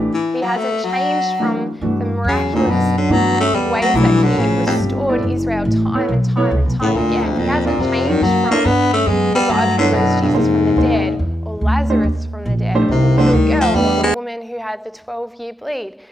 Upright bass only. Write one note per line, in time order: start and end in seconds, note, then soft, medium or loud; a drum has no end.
1.81 2.23 G2 medium
2.24 2.66 E2 medium
2.67 3.09 F#2 medium
3.09 3.51 G2 medium
3.52 3.79 E2 medium
3.80 muted upright bass stroke soft
3.94 4.35 B1 medium
4.36 4.79 A1 medium
4.80 5.22 G1 medium
5.23 5.64 F#1 medium
5.65 5.92 A1 medium
5.94 muted upright bass stroke soft
6.08 6.50 B1 medium
6.51 6.65 C#2 medium
6.65 6.79 B1 medium
6.80 6.93 A1 medium
6.94 7.35 D2 medium
7.36 7.77 D#2 medium
7.78 8.20 F2 medium
8.21 8.48 F#2 medium
8.50 muted upright bass stroke soft
8.65 9.06 G2 medium
9.06 9.33 F#2 medium
9.35 muted upright bass stroke soft
9.48 9.90 G2 medium
9.91 10.33 F#2 medium
10.34 10.75 F2 medium
10.76 11.18 D#2 medium
11.19 11.60 E2 medium
11.61 12.03 D2 medium
12.03 12.45 D#2 medium
12.46 12.87 A#1 medium
12.88 13.30 C2 medium
13.31 13.73 D2 medium
13.74 14.14 E2 medium